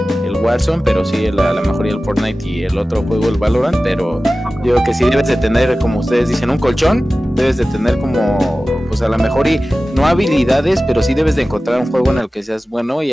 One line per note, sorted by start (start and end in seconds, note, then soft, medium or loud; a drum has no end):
0.00 0.32 F#2 medium
0.00 0.53 E3 medium
0.00 0.53 G#3 medium
0.00 0.53 B3 medium
0.00 0.53 C#4 medium
0.00 0.53 G#4 medium
0.00 0.32 B4 medium
0.09 snare medium
0.09 closed hi-hat medium
0.34 0.59 E2 medium
0.34 0.85 C#5 medium
0.34 closed hi-hat medium
0.61 0.97 C#2 medium
0.61 kick medium
0.61 closed hi-hat medium
0.86 1.35 E3 medium
0.86 1.35 G#3 soft
0.86 1.35 B3 medium
0.86 1.35 C#4 medium
0.86 1.35 G#4 medium
0.86 1.38 C#5 medium
0.86 kick medium
0.86 closed hi-hat medium
1.00 1.24 F#2 medium
1.12 snare medium
1.12 closed hi-hat medium
1.26 kick medium
1.38 1.51 B2 medium
1.38 1.62 E3 medium
1.38 1.63 G#3 medium
1.38 1.63 B3 medium
1.38 1.63 C#4 medium
1.38 1.63 G#4 medium
1.38 2.91 D5 medium
1.38 kick medium
1.38 open hi-hat medium
1.53 snare soft
1.64 1.89 A1 medium
1.64 2.61 E3 medium
1.64 2.61 A3 medium
1.64 2.61 B3 medium
1.64 2.61 D4 medium
1.64 2.61 G4 medium
1.64 kick loud
1.64 closed hi-hat medium
1.90 closed hi-hat medium
2.03 2.40 A1 medium
2.16 snare loud
2.16 closed hi-hat medium
2.42 2.67 G1 medium
2.42 closed hi-hat soft
2.69 3.06 E2 medium
2.69 kick medium
2.69 closed hi-hat medium
2.95 3.43 E3 medium
2.95 3.43 A3 medium
2.95 3.43 B3 medium
2.95 3.44 D4 medium
2.95 3.43 G4 medium
2.95 kick medium
2.95 closed hi-hat medium
3.08 3.32 A1 medium
3.08 snare soft
3.21 snare medium
3.21 closed hi-hat medium
3.34 kick medium
3.46 3.59 C#2 medium
3.46 3.71 E3 medium
3.46 3.71 A3 medium
3.46 3.71 B3 medium
3.46 3.71 D4 medium
3.46 3.71 F#4 medium
3.46 kick medium
3.46 open hi-hat medium
3.73 3.97 A1 medium
3.73 4.69 E3 medium
3.73 4.69 A3 medium
3.73 4.69 B3 medium
3.73 4.69 D4 medium
3.73 4.69 E4 medium
3.73 4.27 D5 medium
3.73 kick medium
3.73 closed hi-hat medium
3.99 closed hi-hat medium
4.12 4.48 A1 medium
4.25 4.73 F#5 medium
4.25 snare loud
4.25 closed hi-hat medium
4.50 4.75 G1 medium
4.50 closed hi-hat medium
4.76 5.13 E2 medium
4.76 5.01 G5 medium
4.76 kick medium
4.76 closed hi-hat medium
5.02 5.51 E3 medium
5.02 5.51 A3 soft
5.02 5.51 B3 medium
5.02 5.52 D4 medium
5.02 5.51 G4 medium
5.02 5.51 E5 medium
5.02 kick medium
5.02 closed hi-hat medium
5.16 5.40 A1 medium
5.28 snare medium
5.28 closed hi-hat medium
5.42 kick medium
5.54 5.67 C#2 medium
5.54 5.79 E3 medium
5.54 5.79 A3 medium
5.54 5.79 B3 medium
5.54 5.79 D4 medium
5.54 5.79 G4 medium
5.54 6.07 E5 medium
5.54 kick medium
5.54 open hi-hat medium
5.80 6.05 A1 medium
5.80 6.77 E3 medium
5.80 6.77 A3 medium
5.80 6.77 B3 medium
5.80 6.77 D4 medium
5.80 6.77 A4 medium
5.80 kick medium
5.80 closed hi-hat medium
6.07 6.56 D5 medium
6.07 closed hi-hat medium
6.20 6.56 A1 medium
6.33 snare loud
6.33 closed hi-hat medium
6.58 6.83 G1 medium
6.58 closed hi-hat medium
6.84 7.21 F#1 medium
6.84 7.09 E3 medium
6.84 7.09 G#3 medium
6.84 7.09 B3 medium
6.84 7.09 C#4 medium
6.84 7.09 F#4 loud
6.84 kick medium
6.84 closed hi-hat medium
7.10 7.59 E3 medium
7.10 7.59 G#3 medium
7.10 7.59 B3 medium
7.10 7.59 C#4 medium
7.10 7.59 F#4 medium
7.10 7.35 C#5 medium
7.10 kick medium
7.10 closed hi-hat medium
7.23 7.48 F#1 medium
7.37 7.61 E5 medium
7.37 snare medium
7.37 closed hi-hat medium
7.50 kick medium
7.62 7.75 B1 medium
7.62 7.87 E3 medium
7.62 7.87 G#3 medium
7.62 7.87 B3 medium
7.62 7.87 C#4 medium
7.62 7.87 G#4 medium
7.62 7.88 G#5 medium
7.62 kick medium
7.62 open hi-hat medium
7.88 8.13 F#1 medium
7.88 8.84 E3 medium
7.88 8.84 G#3 medium
7.88 8.84 B3 medium
7.88 8.84 C#4 medium
7.88 8.84 F#4 medium
7.88 8.15 C#5 medium
7.88 kick loud
7.88 closed hi-hat medium
8.14 8.66 B4 medium
8.14 closed hi-hat medium
8.27 8.63 F#1 medium
8.40 snare loud
8.40 closed hi-hat medium
8.67 8.91 E1 medium
8.67 9.20 B4 medium
8.67 closed hi-hat medium
8.92 9.29 C#2 medium
8.92 kick medium
8.92 closed hi-hat medium
9.18 9.66 E3 medium
9.18 9.66 G#3 medium
9.18 9.67 B3 medium
9.18 9.67 C#4 medium
9.18 9.67 F#4 medium
9.18 9.72 E5 medium
9.18 kick medium
9.18 closed hi-hat medium
9.32 9.56 F#1 medium
9.44 snare medium
9.44 closed hi-hat medium
9.58 kick medium
9.70 9.83 B1 medium
9.70 9.95 E3 medium
9.70 9.95 G#3 medium
9.70 9.95 B3 medium
9.70 9.95 C#4 medium
9.70 9.95 G#4 medium
9.70 10.23 C#5 medium
9.70 kick medium
9.70 open hi-hat medium
9.86 snare soft
9.96 10.21 F#1 medium
9.96 10.93 E3 medium
9.96 10.93 G#3 medium
9.96 10.93 B3 medium
9.96 10.93 C#4 medium
9.96 10.93 F#4 medium
9.96 kick medium
9.96 closed hi-hat medium
10.23 10.76 C#5 medium
10.23 closed hi-hat medium
10.37 10.72 F#1 medium
10.49 snare loud
10.49 closed hi-hat medium
10.75 10.99 E1 medium
10.75 11.02 E5 medium
10.75 closed hi-hat medium
11.01 11.37 C#2 medium
11.01 11.75 B4 medium
11.01 kick medium
11.01 closed hi-hat medium
11.27 11.75 E3 medium
11.27 11.75 G#3 soft
11.27 11.75 B3 soft
11.27 11.75 C#4 medium
11.27 11.76 E4 medium
11.27 kick medium
11.27 closed hi-hat medium
11.40 11.52 F#1 medium
11.40 snare soft
11.80 12.03 E3 medium
11.80 12.03 G#3 medium
11.80 12.03 B3 medium
11.80 12.03 C#4 medium
11.80 12.04 F#4 medium
12.05 12.20 F#1 medium
12.05 12.20 E3 medium
12.05 12.20 G#3 medium
12.05 12.20 A3 medium
12.05 12.20 B3 medium
12.05 12.20 F#4 medium
12.05 12.20 C#5 medium
12.05 kick loud
12.05 crash medium